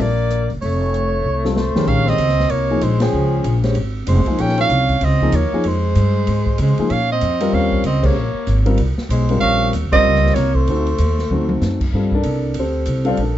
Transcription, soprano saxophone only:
0.02 0.51 D5 medium
0.62 1.52 C#5 medium
1.58 1.91 C5 medium
1.89 2.11 F5 loud
2.09 2.52 D#5 loud
2.51 2.85 C#5 medium
2.84 3.04 C5 medium
3.02 3.64 G#4 medium
4.09 4.43 C5 medium
4.41 4.59 G5 loud
4.61 5.06 F5 loud
5.05 5.37 D#5 medium
5.36 5.69 C#5 medium
5.68 6.61 C5 loud
6.62 6.93 C5 medium
6.92 7.10 F5 loud
7.12 7.56 D#5 medium
7.54 7.85 F5 medium
7.87 8.08 D#5 medium
8.06 8.68 C#5 medium
9.11 9.40 C5 medium
9.41 9.70 F5 loud
9.93 10.36 D#5 loud
10.35 10.57 C#5 medium
10.55 11.61 C5 medium

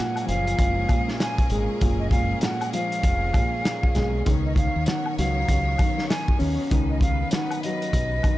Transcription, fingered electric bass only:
0.29 0.54 F#1 loud
0.59 0.85 F#1 loud
1.51 1.67 G#1 medium
1.82 2.33 F#1 loud
3.04 3.30 F1 loud
3.96 4.22 B1 loud
4.27 4.68 C#2 loud
4.76 4.86 D#2 medium
5.19 5.44 C#2 loud
5.49 5.75 C#2 medium
6.41 6.56 D#2 medium
6.72 7.23 C#2 loud
7.94 8.19 B1 medium

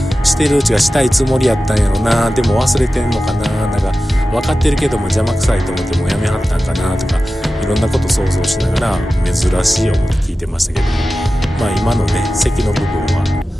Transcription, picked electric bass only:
0.12 0.52 E1 medium
0.62 1.02 A1 medium
1.12 1.79 G#1 medium
1.79 2.32 E1 medium
2.45 2.72 F#1 medium
2.78 3.28 E1 loud
3.28 3.68 A1 medium
3.78 4.31 G#1 medium
4.44 4.98 E1 medium
5.11 5.77 F#1 loud
5.94 6.34 F#1 medium
6.44 7.11 B1 medium
7.11 7.64 A1 medium
7.77 8.04 E1 medium
8.10 8.50 F#1 medium
8.61 9.00 B1 medium
9.10 9.63 A1 medium
9.77 10.03 G#1 medium
10.77 11.03 E1 loud
11.26 11.66 E1 loud
11.76 12.16 G#1 loud
12.43 12.76 E1 loud
12.76 13.02 F#1 loud
13.08 13.35 F#1 medium

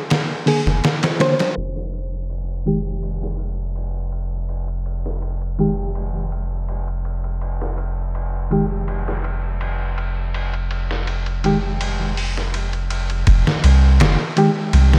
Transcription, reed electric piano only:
0.46 0.59 D3 medium
0.46 0.60 A#3 medium
0.46 0.60 G#4 medium
1.19 1.33 D3 medium
1.19 1.33 A#3 medium
1.19 1.33 C5 loud
2.66 2.79 D#3 medium
2.66 2.79 G#3 medium
2.66 2.80 G4 medium
5.59 5.72 D#3 medium
5.59 5.72 G#3 medium
5.59 5.73 G4 medium
8.51 8.64 D#3 medium
8.51 8.65 G#3 medium
8.51 8.65 G4 medium
11.44 11.57 D#3 medium
11.44 11.58 G#3 medium
11.44 11.58 G4 medium
14.37 14.50 D#3 medium
14.37 14.50 G#3 medium
14.37 14.51 G4 medium

